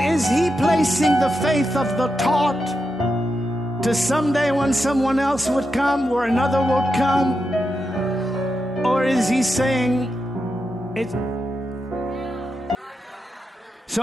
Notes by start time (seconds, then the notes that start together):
Already playing: F#1 F#2 G#5
0.23 F#5
0.62 F3 F#3 A#3 G#5
1.03 F#5
1.40 B1 B2
1.81 D5
2.19 F#3 B3 D4 F5
2.60 F#5
2.99 A#1 A#2 F5
3.79 F#3 A#3 F4
4.61 C#2 C#3
5.45 B3 C#4 F4 D#5
5.87 F5
6.28 F#1 F#2 F#5
6.36 G#5
6.44 F#5
6.53 G#5
6.60 F#5
6.68 G#5
6.76 F#5
6.86 G#5
6.91 F#5
7.02 G#5
7.08 F#5
7.14 F3 F#3 A#3
7.52 D#5
7.93 B1 B2 D5
8.34 C#5
8.76 F#3 B3 D4 D5
9.15 F#5
9.56 A#1 A#2
10.35 F3 F#3 A#3
11.13 C#2 C#3
11.90 B3 C#4 F4
12.70 F#1 F#2 F5